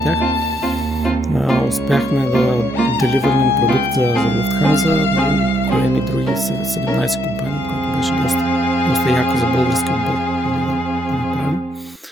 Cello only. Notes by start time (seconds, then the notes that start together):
Already playing: D#2
0.62 D#2
1.47 C#2
2.33 C#2
3.23 C#2
4.16 C2
5.16 C2
6.26 C2
7.49 F2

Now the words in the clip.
тях. А, успяхме да деливърнем продукт за, за Lufthansa нали, и големи други 17 компании, което беше доста, доста яко за български отбор нали, да, да направим.